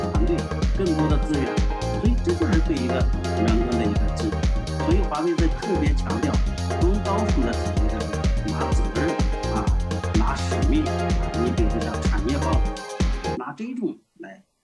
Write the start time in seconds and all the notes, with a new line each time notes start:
Already playing: G#4 D#5 F5
0.03 F2, closed hi-hat, tambourine, high conga
0.15 D#2 D#3 G4 C5 C#5 F5 G5, kick, closed hi-hat, tambourine
0.27 closed hi-hat, tambourine
0.38 cross-stick, open hi-hat, tambourine, high conga
0.51 D#2, cross-stick, closed hi-hat, tambourine
0.62 kick, snare, closed hi-hat, tambourine
0.75 A#1, closed hi-hat, tambourine, high conga
0.86 D#2, open hi-hat, tambourine
0.99 D#3 G4 C5 C#5 A#5, cross-stick, closed hi-hat, tambourine
1.10 D#4 G#4 A#4 C5 G5 G#5, kick, closed hi-hat, tambourine
1.22 closed hi-hat, tambourine, high conga
1.34 D#2 D#4 G#4 A#4 C5 G5, open hi-hat, tambourine
1.46 D#4 G#4 A#4 C5 G5, closed hi-hat, tambourine
1.57 kick, snare, closed hi-hat, tambourine, high conga
1.69 D#4 G#4 A#4 C5 G#5, tambourine
1.81 A#1 F3 G#4 A#4 C5 G5, open hi-hat, tambourine
1.94 closed hi-hat, tambourine, high conga
2.05 F2 D#5 F5, kick, closed hi-hat, tambourine
2.18 closed hi-hat, tambourine
2.29 cross-stick, open hi-hat, tambourine, high conga
2.42 F2, cross-stick, closed hi-hat, tambourine
2.53 kick, snare, closed hi-hat, tambourine
2.65 C2, closed hi-hat, tambourine, high conga
2.77 F2, open hi-hat, tambourine
2.89 F3 G4 G#4 D#5 F5, cross-stick, closed hi-hat, tambourine
3.00 kick, closed hi-hat, tambourine
3.13 F2, closed hi-hat, tambourine, high conga
3.24 F3 G4 G#4 D#5 F5, open hi-hat, tambourine
3.37 F3 G4 G#4 D#5 F5, closed hi-hat, tambourine
3.48 D#2, kick, snare, closed hi-hat, tambourine, high conga
3.61 F3 G4 G#4 D#5 F5, tambourine
3.72 D#2, open hi-hat, tambourine
3.85 F2, closed hi-hat, tambourine, high conga
3.95 D#2 D#3 G4 C5 C#5 F5 G5, kick, closed hi-hat, tambourine
4.08 closed hi-hat, tambourine
4.19 cross-stick, open hi-hat, tambourine, high conga
4.32 D#2, cross-stick, closed hi-hat, tambourine
4.43 kick, snare, closed hi-hat, tambourine
4.55 A#1, closed hi-hat, tambourine, high conga
4.67 D#2, open hi-hat, tambourine
4.79 D#3 G4 C5 C#5 A#5, cross-stick, closed hi-hat, tambourine
4.91 D#4 G#4 A#4 C5 G5 G#5, kick, closed hi-hat, tambourine
5.03 closed hi-hat, tambourine, high conga
5.15 open hi-hat, tambourine
5.27 closed hi-hat, tambourine
5.38 kick, snare, closed hi-hat, tambourine, high conga
5.51 D#1, closed hi-hat, tambourine
5.62 F3 G#4 A#4 C5 G#5, open hi-hat, tambourine
5.75 D#2, closed hi-hat, tambourine, high conga
5.86 F2 D#5 F5, kick, closed hi-hat, tambourine, shaker
5.98 closed hi-hat, tambourine, shaker
6.10 cross-stick, open hi-hat, tambourine, high conga
6.23 F2, cross-stick, closed hi-hat, tambourine, shaker
6.34 kick, snare, closed hi-hat, tambourine, shaker
6.46 C2, closed hi-hat, tambourine, high conga, shaker
6.58 F2, open hi-hat, tambourine
6.70 F3 G4 G#4 D#5 F5, cross-stick, closed hi-hat, tambourine, shaker
6.81 kick, closed hi-hat, tambourine, shaker
6.94 F2, closed hi-hat, tambourine, high conga, shaker
7.05 F3 G4 G#4 D#5 F5, open hi-hat, tambourine
7.18 F3 G4 G#4 D#5 F5, closed hi-hat, tambourine, shaker
7.29 D#2, kick, snare, closed hi-hat, tambourine, high conga, shaker
7.42 F3 G4 G#4 D#5 F5, tambourine, shaker
7.53 D#2, open hi-hat, tambourine
7.65 F2, closed hi-hat, tambourine, high conga, shaker
7.77 D#2 D#3 G4 C5 C#5 F5 G5, kick, closed hi-hat, tambourine, shaker
7.89 closed hi-hat, tambourine, shaker
8.00 cross-stick, open hi-hat, tambourine, high conga
8.13 D#2, cross-stick, closed hi-hat, tambourine, shaker
8.24 kick, snare, closed hi-hat, tambourine, shaker
8.37 A#1, closed hi-hat, tambourine, high conga, shaker
8.48 D#2, open hi-hat, tambourine
8.60 D#3 G4 C5 C#5 A#5, cross-stick, closed hi-hat, tambourine, shaker
8.72 D#4 G#4 A#4 C5 G5 G#5, kick, closed hi-hat, tambourine, shaker
8.84 closed hi-hat, tambourine, high conga, shaker
8.95 D#2 D#4 G#4 A#4 C5 G5, open hi-hat, tambourine
9.08 D#4 G#4 A#4 C5 G5, closed hi-hat, tambourine, shaker
9.19 kick, snare, closed hi-hat, tambourine, high conga, shaker
9.32 D#4 G#4 A#4 C5 G#5, tambourine, shaker
9.43 A#1 F3 G#4 A#4 C5 G5, open hi-hat, tambourine
9.55 closed hi-hat, tambourine, high conga, shaker
9.67 F2 D#5 F5 G#5, kick, closed hi-hat, tambourine, shaker
9.80 closed hi-hat, tambourine, shaker
9.91 cross-stick, open hi-hat, tambourine, high conga
10.04 F2, cross-stick, closed hi-hat, tambourine, shaker
10.14 kick, snare, closed hi-hat, tambourine, shaker
10.27 C2, closed hi-hat, tambourine, high conga, shaker
10.39 F2, open hi-hat, tambourine
10.51 F3 G4 G#4 D#5 F5, cross-stick, closed hi-hat, tambourine, shaker
10.62 kick, closed hi-hat, tambourine, shaker
10.75 F2, closed hi-hat, tambourine, high conga, shaker
10.86 F3 G4 G#4 D#5 F5, open hi-hat, tambourine
10.99 F3 G4 G#4 D#5 F5, closed hi-hat, tambourine, shaker
11.10 D#2, kick, snare, closed hi-hat, tambourine, high conga, shaker
11.23 F3 G4 G#4 D#5 F5, tambourine, shaker
11.34 D#2, open hi-hat, tambourine
11.46 F2, closed hi-hat, tambourine, high conga, shaker
11.58 D#2 D#3 G4 C5 C#5 F5 G5, kick, closed hi-hat, tambourine, shaker
11.70 closed hi-hat, tambourine, shaker
11.81 cross-stick, open hi-hat, tambourine, high conga
11.94 D#2, cross-stick, closed hi-hat, tambourine, shaker
12.05 kick, snare, closed hi-hat, tambourine, shaker
12.18 A#1, closed hi-hat, tambourine, high conga, shaker
12.29 D#2, open hi-hat, tambourine
12.42 D#3 G4 C5 C#5 A#5, cross-stick, closed hi-hat, tambourine, shaker
12.52 D#4 G#4 A#4 C5 G5, kick, closed hi-hat, tambourine, shaker
12.65 closed hi-hat, tambourine, high conga, shaker
12.77 open hi-hat, tambourine
12.89 closed hi-hat, tambourine, shaker
13.00 kick, snare, closed hi-hat, tambourine, high conga, shaker
13.12 closed hi-hat, tambourine, shaker
13.24 D#2 F3 G#4 A#4 C5 G#5, open hi-hat, tambourine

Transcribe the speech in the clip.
团队更多的资源，所以这就是对一个员工的一个激励。所以华为在特别强调中高层的激励的时候，拿责任啊，拿使命啊。你比如像产业报道，拿这种来